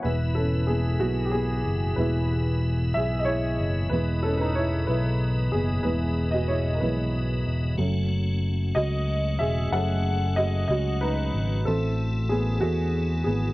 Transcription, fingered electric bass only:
X:1
M:6/8
L:1/8
Q:3/8=62
K:E
V:1 name="Fingered electric bass" clef=bass
E,,,3 B,,,2 F,,, | E,,,3 B,,,2 F,,, | E,,,3 B,,,2 F,,, | E,,,3 B,,,2 E,,, |
F,,,3 C,,2 E,,, | F,,,3 C,,2 G,,, | A,,,3 E,,2 G,,, |]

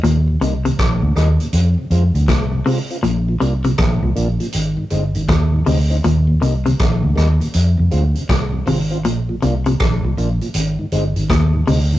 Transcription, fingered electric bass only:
X:1
M:4/4
L:1/16
Q:"Swing 16ths" 1/4=80
K:Eb
V:1 name="Fingered electric bass" clef=bass
E,,2 C,,2 B,,, D,, E,, z F,, z F,, D,, C,,2 z2 | B,,,2 C,,2 B,,, C,, B,,, z A,,, z G,,, A,,, E,,2 D,,2 | E,,2 C,,2 B,,, D,, E,, z F,, F,, D,, z C,,2 A,,,2 | B,,,2 C,,2 B,,, C,, B,,, z A,,, z G,,, A,,, E,,2 D,,2 |]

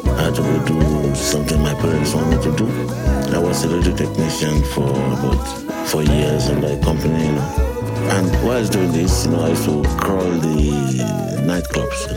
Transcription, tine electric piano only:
X:1
M:4/4
L:1/8
Q:"Swing 16ths" 1/4=80
K:Bdor
V:1 name="Tine electric piano"
[A,DFB]6 [A,DFB]2 | [G,CEB]8 | [A,DFB]8 | [A,CFB]4 z4 |]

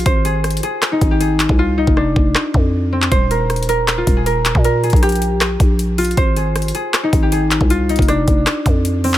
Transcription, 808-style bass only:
X:1
M:4/4
L:1/16
Q:1/4=157
K:Ablyd
V:1 name="808-style bass" clef=bass
A,,,6 z4 A,,,4- A,,, C,,- | C,,3 F,,,3 F,,,2 z2 F,,6 | E,,,8- E,,,2 E,,,4- E,,, B,,- | B,,3 B,,,6- B,,, B,,,6 |
A,,,6 z4 A,,,4- A,,, C,,- | C,,3 F,,,3 F,,,2 z2 F,,6 |]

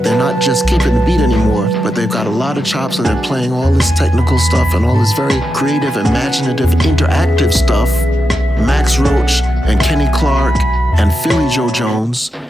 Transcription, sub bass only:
X:1
M:4/4
L:1/16
Q:"Swing 16ths" 1/4=80
K:Emix
V:1 name="Sub bass" clef=bass
z3 B,,,4- B,,, z8 | z3 E,,6- E,, G,, z4 z | z3 E,,4- E,, B,,,6 B,,,2- | B,,,3 B,,,6- B,,, E,, z4 z |]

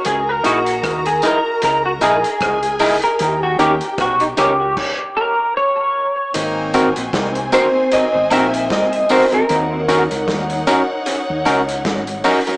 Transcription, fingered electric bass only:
X:1
M:4/4
L:1/16
Q:"Swing 16ths" 1/4=76
K:G#m
V:1 name="Fingered electric bass" clef=bass
C,,2 A,,,2 D,,2 z2 C,,2 A,,, z C,,3 z | D,,2 D,, z B,,,2 C,,2 z8 | G,,,3 A,,, ^B,,,2 z3 G,,, A,,,2 z4 | D,,3 C,, D,,2 z3 D,, C,,2 G,,,2 z2 |]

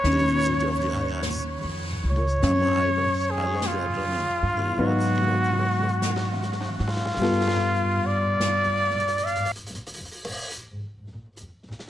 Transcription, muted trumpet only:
X:1
M:4/4
L:1/8
Q:"Swing" 1/4=50
K:Ebm
V:1 name="Muted trumpet"
d2 z d2 A F2 | G3 F2 =d2 f |]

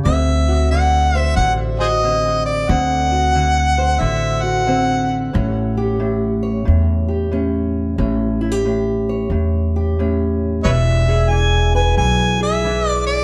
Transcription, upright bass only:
X:1
M:4/4
L:1/8
Q:"Swing" 1/4=90
K:Amix
V:1 name="Upright bass" clef=bass
D,,4 A,,,4 | D,,4 A,,,4 | A,,,4 E,,4 | A,,,4 E,,4 |
E,,,4 B,,,4 |]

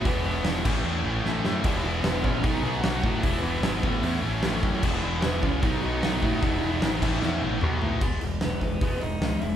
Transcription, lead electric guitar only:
X:1
M:4/4
L:1/8
Q:1/4=151
K:E
V:1 name="Lead electric guitar"
[B,B]2 z6 | z2 [B,B] [Cc] [Dd] [Gg] [Ff] [Ff] | [Ee] [B,B]4 z3 | z2 [B,B] [Cc] [Dd] [Dd]3- |
[Dd]6 z2 | z2 [B,B] [B,B]2 [Dd]2 [Ee] |]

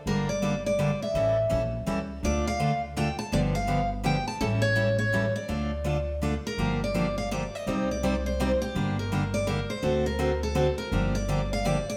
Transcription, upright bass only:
X:1
M:3/4
L:1/8
Q:"Swing" 1/4=166
K:Dm
V:1 name="Upright bass" clef=bass
G,,,6 | A,,,2 B,,,2 ^C,,2 | D,,6 | G,,,6 |
A,,,6 | D,,6 | [K:Gm] G,,,6 | C,,6 |
G,,,6 | D,,6 | G,,,6 |]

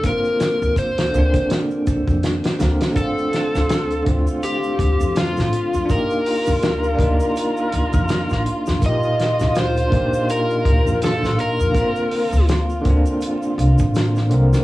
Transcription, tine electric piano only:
X:1
M:4/4
L:1/8
Q:"Swing 16ths" 1/4=82
K:Dphr
V:1 name="Tine electric piano"
[D,B,CF]3 [D,B,CD]4 [D,B,CB] | [D,A,CF]3 [D,A,CF]4- [D,A,CF] | [B,DEG]3 [B,DEF]4- [B,DEF] | [B,,B,EG]3 [B,DEG]4- [B,DEG] |
[D,B,CF]3 [D,B,CD]4 [D,B,CB] |]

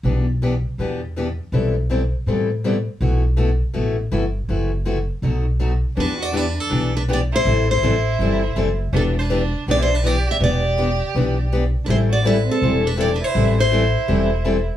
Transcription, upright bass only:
X:1
M:4/4
L:1/8
Q:"Swing" 1/4=162
K:Em
V:1 name="Upright bass" clef=bass
B,,,4 E,,4 | B,,,4 A,,4 | B,,,4 A,,,2 G,,,2 | F,,,4 B,,,4 |
E,,4 B,,,4 | A,,,2 A,,,2 G,,,2 F,,,2 | E,,,4 B,,,4 | E,,,4 B,,,4 |
A,,,4 E,,,4 | A,,,4 E,,,4 |]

